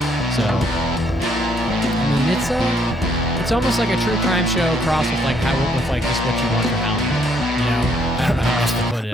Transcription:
Already playing: fingered electric bass D2, distorted electric guitar D3, synth drone E3 E4 B4
0.01 crash
0.19 fingered electric bass B1, distorted electric guitar B2
0.38 snare
0.49 floor tom
0.61 fingered electric bass E1, distorted electric guitar E2, kick, crash
0.97 fingered electric bass E1, distorted electric guitar E2, crash
1.09 kick
1.21 fingered electric bass A#1, distorted electric guitar A#2, crash
1.57 crash
1.69 fingered electric bass A1, distorted electric guitar A2
1.82 snare, crash
2.16 fingered electric bass B1, distorted electric guitar B2, crash
2.31 snare
2.41 fingered electric bass E1, distorted electric guitar E2, crash
2.58 fingered electric bass A#1, distorted electric guitar A#2
2.77 crash
2.89 fingered electric bass E1, distorted electric guitar E2
3.02 fingered electric bass E1, distorted electric guitar E2, kick, crash
3.37 fingered electric bass E1, distorted electric guitar E2, crash
3.49 kick
3.61 fingered electric bass A#1, distorted electric guitar A#2, crash
3.98 crash
4.09 fingered electric bass A1, distorted electric guitar A2
4.22 snare, crash
4.57 fingered electric bass B1, distorted electric guitar B2, crash
4.72 snare
4.82 fingered electric bass E1, distorted electric guitar E2, crash
4.99 fingered electric bass A#1, distorted electric guitar A#2
5.17 crash
5.29 fingered electric bass E1, distorted electric guitar E2
5.42 fingered electric bass E1, distorted electric guitar E2, kick, crash
5.77 fingered electric bass E1, distorted electric guitar E2, crash
5.90 kick
6.02 fingered electric bass A#1, distorted electric guitar A#2, crash
6.38 crash
6.50 fingered electric bass A1, distorted electric guitar A2
6.62 snare, crash
6.98 fingered electric bass B1, distorted electric guitar B2, crash
7.11 fingered electric bass D2, distorted electric guitar D3, snare
7.23 crash
7.41 fingered electric bass B1, distorted electric guitar B2
7.58 crash
7.82 fingered electric bass E1, distorted electric guitar E2, kick, crash
8.18 fingered electric bass E1, distorted electric guitar E2, crash
8.31 kick
8.43 fingered electric bass A#1, distorted electric guitar A#2, crash
8.79 crash

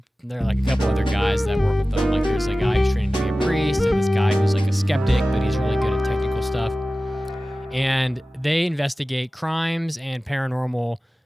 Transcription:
0.41 upright bass C2, brush sweep
0.67 snare
0.79 upright piano A#3 D4 D#4 G4, snare, hi-hat pedal
1.06 snare
1.21 alto saxophone A#4
1.46 alto saxophone G#4
1.57 upright bass G1, alto saxophone G4, brush sweep
1.84 alto saxophone A#3
1.96 upright piano A#3 B3 D#4 F4, alto saxophone D#4, snare, hi-hat pedal
2.23 alto saxophone G4, snare
2.37 alto saxophone F4
2.61 upright bass B1, alto saxophone F#4
2.73 upright bass C2, alto saxophone G4, brush sweep
3.13 upright piano A3 C#4 D4 F#4, snare, hi-hat pedal
3.39 upright piano A#3 D4 D#4 G4, alto saxophone F#4, snare
3.53 alto saxophone G4
3.77 upright bass G2, alto saxophone A#4
3.90 upright bass G2, alto saxophone G4, brush sweep
4.29 upright piano A#3 D4 D#4 G4, snare, hi-hat pedal
4.57 snare
4.95 upright piano C3
5.01 upright piano G3
5.07 upright bass C2, upright piano A#3, alto saxophone G4, kick, crash
5.14 upright piano C4
5.20 upright piano D#4
5.34 cymbal swell
5.46 upright piano G4
5.54 upright piano C5
5.62 upright piano D#5
5.70 upright piano G5
5.81 upright piano C6
5.92 upright piano D#6
6.03 upright piano G6

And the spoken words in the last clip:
there are like a couple other guys that work with them. Like there's a guy who's training to be a priest, and this guy who's like a skeptic, but he's really good at technical stuff. And they investigate crimes and paranormal